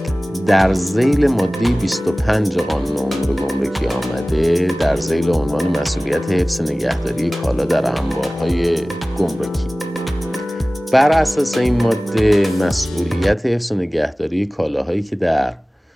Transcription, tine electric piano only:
0.07 F3 C4 E4 G4 A4
0.59 F3 C4 E4 G4 A4
1.00 F3 C4 E4 G4 A4
1.40 B4 E5
1.55 G4 C5
1.81 E4 A4
1.91 G3 D4 F#4 A4 B4
2.70 G3 D4 F#4 A4 D5
3.11 G3 D4 F#4 A4 B4
3.63 G3 D4 F#4 A4 B4
3.77 G5
3.91 B4 F#5
4.03 A4 D5
4.18 F#4 B4
4.28 E3 D4 F#4 G4 A4
4.80 E3 D4 F#4 G4 B4
5.21 E3 D4 F#4 G4 A4
5.35 D5 G5
5.49 B4 E5
5.61 A4 D5
5.76 F#4 B4
5.88 E4
6.02 D4 G4
6.11 E3 E4 G4 A4 B4 C5
6.90 E3 E4 G4 A4 B4 D5
7.31 E3 E4 G4 A4 B4 C5
7.84 E3 E4 G4 A4 B4 C5
7.98 F#5 B5
8.12 E5 A5
8.24 D5 G5
8.39 B4 E5
8.49 F3 C4 E4 G4 A4
9.01 F3 C4 E4 G4 B4
9.42 F3 C4 E4 G4 A4
9.95 F3 C4 E4 G4 A4
10.21 F3 C4 E4 G4 B4
10.33 G3 D4 F#4 A4 B4
11.12 G3 D4 F#4 A4 B4
11.53 G3 D4 F#4 A4 D5
12.05 G3 D4 F#4 A4 B4
12.31 G3 D4 F#4 A4 B4
12.70 E3 D4 F#4 G4 A4
13.11 E3 D4 F#4 G4 B4

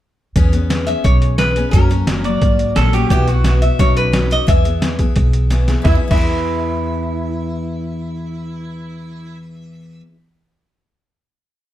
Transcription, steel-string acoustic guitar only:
0.36 E3 B3 C#4 G#4
0.52 B3 C#4 G#4
0.70 E3 B3 C#4 G#4
0.87 B3 C#4 G#4
1.39 E3 B3 C#4 G#4
1.56 B3 C#4 G#4
1.74 F#2 C#3 F#3 A#3 C#4 F#4
1.90 F#3 A#3 C#4 F#4
2.07 F#3 A#3 C#4 F#4
2.24 F#3 A#3 F#4
2.76 F#3 A#3 C#4 F#4
2.94 F#3 A#3 C#4 F#4
3.11 B2 E3 B3 E4 F#4
3.28 B3 E4 F#4
3.45 E3 B3 E4 F#4
3.62 B3 E4 F#4
3.79 B2 F#3 C#4 D#4 F#4
4.12 F#3 C#4 D#4 F#4
4.30 C#4 D#4 F#4
4.47 E3 B3 E4 G#4
4.64 B3 E4 G#4
4.82 E3 B3 E4 G#4
5.00 B3 E4 G#4
5.50 E3 B3 E4 G#4
5.68 B3 E4 G#4
5.82 E3
5.87 B3
5.91 E4 G#4
6.08 E3
6.13 B3
6.17 E4 G#4

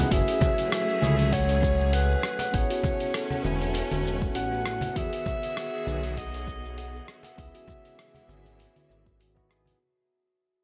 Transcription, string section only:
0.11 F#3 A3 C#4 G#4
2.54 A3 C#4
4.96 D#3 B3 F#4 G#4
7.38 C#3 E3 G#3 E5

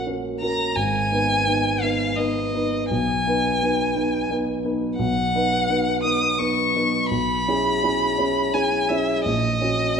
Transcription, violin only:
0.40 A#5
0.75 G#5
1.82 F5
2.16 D#5
2.91 G#5
4.97 F#5
6.03 D#6
6.39 C#6
7.10 B5
8.54 G#5
8.89 E5
9.25 D#5

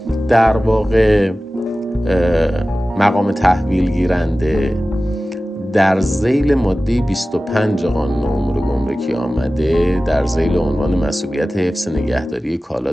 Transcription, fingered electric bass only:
0.09 C2
0.46 A#1
0.68 G#1
0.83 G1
1.95 A#1
2.32 G1
2.69 A#1
3.43 C2
3.80 G1
4.17 A#1
4.54 F1
4.91 G#1
6.03 C2
6.40 A#1
6.62 G#1
6.77 G1
7.89 A#1
8.26 G1
8.63 A#1
9.37 C2
9.74 G1
10.11 A#1
10.48 F1
10.85 G#1
11.97 C2

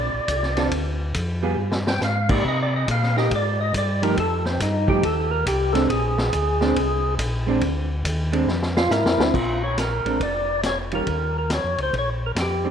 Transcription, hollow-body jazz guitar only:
0.57 D3 C4 F4 A4
1.42 G3 B3 F4 G#4
2.29 A#3 D#4 G4
3.16 A#3 D#4 G4
4.02 F3 A3 D#4 G4
4.88 F3 A3 D#4 G4
5.74 G#3 C4 D4
6.61 G#3 C4 D4
7.47 G#3 C4 D4
8.32 G#3 C4 D4
9.18 G#3 C4 D4
10.06 G#3 C4 D4
10.92 D#3 G3 C#4 F4
12.64 G#3 C4 D4

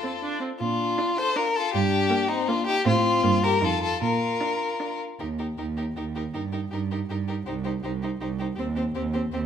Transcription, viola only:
0.03 C4
0.22 D4
0.41 C4
0.98 D4
1.36 D4
2.11 A#3
2.49 A#3
2.86 C4
3.24 A#3
3.62 D#4
4.41 D4
4.80 D4
5.20 D#4
5.39 D#4
5.58 D#4
5.77 D#4
5.96 D#4
6.15 D#4
6.34 D#4
6.54 D#4
6.73 D#4
6.92 D#4
7.10 D#4
7.29 D#4
7.48 D#4
7.65 D#4
7.84 D#4
8.04 D#4
8.21 D#4
8.40 D#4
8.59 C4
8.77 C4
8.96 C4
9.15 C4
9.34 C4

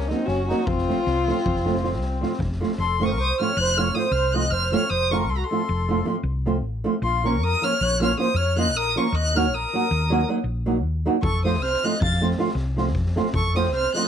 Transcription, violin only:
0.07 D#4
0.25 F#4
0.46 F#4
0.65 F4
2.79 C6
3.02 C#6 D#6
3.10 C#6
3.19 D#6
3.40 F6
3.57 F#6
3.78 F6
3.95 D#6
4.12 F6
4.33 F#6
4.50 F6
4.72 F6
4.89 D#6
5.11 C#6
5.29 C6
5.37 A#5
5.43 C6
7.03 C6
7.26 C#6
7.43 D#6
7.64 F6
7.83 F#6
8.02 F6
8.20 D#6
8.36 F6
8.58 F#6
8.77 D#6
8.97 C#6
9.15 F#6
9.36 F6
9.55 D#6
11.23 C#6
11.45 D#6
11.62 F6
11.84 F#6
12.02 A6
13.35 C#6
13.56 D#6
13.74 F6
13.94 F#6

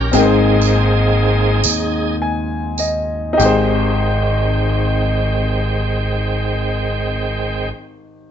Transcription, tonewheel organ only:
Already playing: C#4 A#4
0.12 G#3 A#3 C4 D#4 G#4
3.37 D#3 G#3 C4 G5

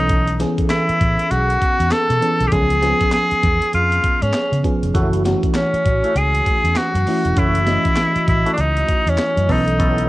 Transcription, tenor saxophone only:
Already playing: D#4
0.70 E4
1.31 F#4
1.92 A4
2.48 G4
2.52 G#4
3.13 G#4
3.74 F4
4.23 C#4
5.56 C#4
6.17 G#4
6.77 F#4
7.38 E4
8.29 E4
8.53 D4
8.60 D#4
9.09 C#4
9.52 D#4

